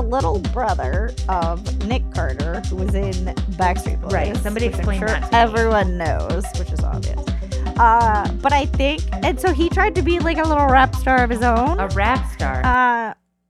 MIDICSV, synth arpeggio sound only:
0, 0, Header, 1, 2, 480
1, 0, Start_track
1, 0, Key_signature, -3, "minor"
1, 0, Tempo, 487805
1, 1878, Time_signature, 4, 2, 24, 8
1, 12539, End_track
2, 0, Start_track
2, 0, Title_t, "Synth arpeggio sound"
2, 0, Program_c, 0, 84
2, 339, Note_on_c, 0, 55, 98
2, 375, Note_off_c, 0, 55, 0
2, 578, Note_on_c, 0, 60, 78
2, 633, Note_off_c, 0, 60, 0
2, 818, Note_on_c, 0, 67, 71
2, 854, Note_off_c, 0, 67, 0
2, 1058, Note_on_c, 0, 60, 75
2, 1080, Note_off_c, 0, 60, 0
2, 1398, Note_on_c, 0, 55, 97
2, 1449, Note_off_c, 0, 55, 0
2, 1639, Note_on_c, 0, 60, 79
2, 1714, Note_off_c, 0, 60, 0
2, 1879, Note_on_c, 0, 67, 80
2, 1929, Note_off_c, 0, 67, 0
2, 2118, Note_on_c, 0, 60, 74
2, 2148, Note_off_c, 0, 60, 0
2, 2498, Note_on_c, 0, 55, 104
2, 2534, Note_off_c, 0, 55, 0
2, 2737, Note_on_c, 0, 60, 76
2, 2792, Note_off_c, 0, 60, 0
2, 2977, Note_on_c, 0, 67, 77
2, 3014, Note_off_c, 0, 67, 0
2, 3219, Note_on_c, 0, 60, 73
2, 3240, Note_off_c, 0, 60, 0
2, 3557, Note_on_c, 0, 55, 100
2, 3609, Note_off_c, 0, 55, 0
2, 3798, Note_on_c, 0, 60, 80
2, 3874, Note_off_c, 0, 60, 0
2, 4036, Note_on_c, 0, 67, 73
2, 4088, Note_off_c, 0, 67, 0
2, 4277, Note_on_c, 0, 60, 81
2, 4308, Note_off_c, 0, 60, 0
2, 4657, Note_on_c, 0, 55, 100
2, 4694, Note_off_c, 0, 55, 0
2, 4897, Note_on_c, 0, 60, 78
2, 4952, Note_off_c, 0, 60, 0
2, 5138, Note_on_c, 0, 67, 70
2, 5174, Note_off_c, 0, 67, 0
2, 5377, Note_on_c, 0, 60, 75
2, 5399, Note_off_c, 0, 60, 0
2, 5717, Note_on_c, 0, 55, 101
2, 5768, Note_off_c, 0, 55, 0
2, 5958, Note_on_c, 0, 60, 76
2, 6034, Note_off_c, 0, 60, 0
2, 6198, Note_on_c, 0, 67, 86
2, 6249, Note_off_c, 0, 67, 0
2, 6438, Note_on_c, 0, 60, 73
2, 6469, Note_off_c, 0, 60, 0
2, 6818, Note_on_c, 0, 55, 103
2, 6854, Note_off_c, 0, 55, 0
2, 7059, Note_on_c, 0, 62, 72
2, 7113, Note_off_c, 0, 62, 0
2, 7298, Note_on_c, 0, 55, 72
2, 7334, Note_off_c, 0, 55, 0
2, 7398, Note_on_c, 0, 72, 75
2, 7449, Note_off_c, 0, 72, 0
2, 7539, Note_on_c, 0, 63, 73
2, 7560, Note_off_c, 0, 63, 0
2, 7879, Note_on_c, 0, 55, 95
2, 7929, Note_off_c, 0, 55, 0
2, 8119, Note_on_c, 0, 60, 84
2, 8195, Note_off_c, 0, 60, 0
2, 8358, Note_on_c, 0, 62, 76
2, 8409, Note_off_c, 0, 62, 0
2, 8599, Note_on_c, 0, 60, 78
2, 8629, Note_off_c, 0, 60, 0
2, 8978, Note_on_c, 0, 55, 96
2, 9014, Note_off_c, 0, 55, 0
2, 9219, Note_on_c, 0, 60, 74
2, 9273, Note_off_c, 0, 60, 0
2, 9459, Note_on_c, 0, 62, 76
2, 9495, Note_off_c, 0, 62, 0
2, 9699, Note_on_c, 0, 60, 72
2, 9720, Note_off_c, 0, 60, 0
2, 10039, Note_on_c, 0, 55, 104
2, 10089, Note_off_c, 0, 55, 0
2, 10280, Note_on_c, 0, 60, 74
2, 10355, Note_off_c, 0, 60, 0
2, 10519, Note_on_c, 0, 62, 81
2, 10569, Note_off_c, 0, 62, 0
2, 10759, Note_on_c, 0, 60, 72
2, 10789, Note_off_c, 0, 60, 0
2, 11139, Note_on_c, 0, 55, 97
2, 11175, Note_off_c, 0, 55, 0
2, 11378, Note_on_c, 0, 60, 75
2, 11432, Note_off_c, 0, 60, 0
2, 11618, Note_on_c, 0, 62, 74
2, 11654, Note_off_c, 0, 62, 0
2, 11859, Note_on_c, 0, 60, 75
2, 11880, Note_off_c, 0, 60, 0
2, 12198, Note_on_c, 0, 55, 100
2, 12249, Note_off_c, 0, 55, 0
2, 12439, Note_on_c, 0, 60, 84
2, 12514, Note_off_c, 0, 60, 0
2, 12539, End_track
0, 0, End_of_file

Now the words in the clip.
little brother of Nick Carter, who was in Backstreet Boys. Right, somebody explain sure that to me. Everyone knows, which is obvious. Uh, but I think, and so he tried to be like a little rap star of his own. A rap star. Uh,